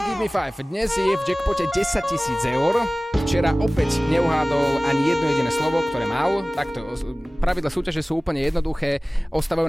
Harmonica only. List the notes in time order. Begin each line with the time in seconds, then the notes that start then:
Already playing: G#4
0.89 A#4
1.07 C#5
1.72 F5
2.03 C#5
2.19 A#4
2.52 A#4
3.81 A#4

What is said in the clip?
Give Me 5 dnes je v jackpote 10 tisíc eur. Včera opäť neuhádol ani jedno jediné slovo, ktoré mal. Takto, pravidla súťaže sú úplne jednoduché. Ostávajú